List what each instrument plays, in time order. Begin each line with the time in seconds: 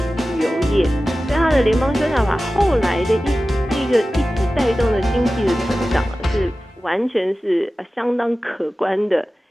Already playing: fingered electric bass A#1, clean electric guitar A2 C4 E4 F4 A4, transistor combo organ C4 E4 C5
0.17 transistor combo organ C4 E4 G4, clean electric guitar A4, snare, closed hi-hat
0.40 transistor combo organ C4 E4 G4, clean electric guitar C4 E4, closed hi-hat
0.61 fingered electric bass A1, clean electric guitar A2 D4 A4, transistor combo organ C4 E4 A4, kick, closed hi-hat
0.83 fingered electric bass A1, transistor combo organ C4 E4 A4, clean electric guitar C4, kick, closed hi-hat
1.06 fingered electric bass E2, transistor combo organ C4 E4 G4, clean electric guitar C4 A4, snare, closed hi-hat
1.28 fingered electric bass C2, clean electric guitar C4, transistor combo organ C4 E4 A4, kick, closed hi-hat
1.50 fingered electric bass A1, transistor combo organ C4 E4 C5, clean electric guitar C4 E4, kick, snare, closed hi-hat
1.72 fingered electric bass G1, clean electric guitar C4, transistor combo organ C4 E4 A4, kick, closed hi-hat
1.95 transistor combo organ C4 E4 C5, clean electric guitar G4 A4, snare, closed hi-hat
2.16 fingered electric bass A1, clean electric guitar A2, transistor combo organ F4 G4 A4, kick, closed hi-hat
2.38 clean electric guitar A2 F4 A4, closed hi-hat
2.60 clean electric guitar C4, transistor combo organ F4 G4 A4, kick, closed hi-hat
2.71 fingered electric bass A1
2.82 fingered electric bass C2, transistor combo organ F4 G4 C5, clean electric guitar A4, snare, closed hi-hat
3.04 fingered electric bass E2, clean electric guitar C4, transistor combo organ F4 G4 A4, closed hi-hat
3.26 fingered electric bass D2, transistor combo organ F4 G4 A4, clean electric guitar F4 G4, kick, snare, closed hi-hat
3.48 fingered electric bass C2, clean electric guitar C4, transistor combo organ F4 G4 C5, kick, closed hi-hat
3.69 transistor combo organ F4 G4 C5, clean electric guitar G4 A4, snare, closed hi-hat
3.93 clean electric guitar C4, transistor combo organ F4 G4 A4, closed hi-hat
4.13 fingered electric bass A1, clean electric guitar A2 F4 A4, transistor combo organ F4 G4 C5, kick, closed hi-hat
4.36 clean electric guitar C4, transistor combo organ F4 G4 C5, kick, closed hi-hat
4.47 fingered electric bass G1
4.58 fingered electric bass C2, transistor combo organ F4 G4 C5, clean electric guitar A4, snare, closed hi-hat
4.80 fingered electric bass G2, clean electric guitar C4, transistor combo organ F4 G4 C5 F5, kick, closed hi-hat
4.93 transistor combo organ G5
5.02 fingered electric bass D2, clean electric guitar F4, transistor combo organ F4 G4 A4 G5, kick, snare
5.24 fingered electric bass C2, clean electric guitar C4, transistor combo organ F4 G4 A4, snare
5.37 transistor combo organ A5
5.47 transistor combo organ F4 G4 A4 C6, clean electric guitar A4, snare
5.58 snare
5.68 fingered electric bass G1, clean electric guitar C4, transistor combo organ F4 G4 A4, snare
5.81 snare
5.90 fingered electric bass F1, clean electric guitar F3 A3 C4 F4 A4, transistor combo organ F4 A4 C5, kick, snare
6.24 fingered electric bass F1, clean electric guitar F3 A3 C4 F4 A4, transistor combo organ F4 A4 C5, kick, crash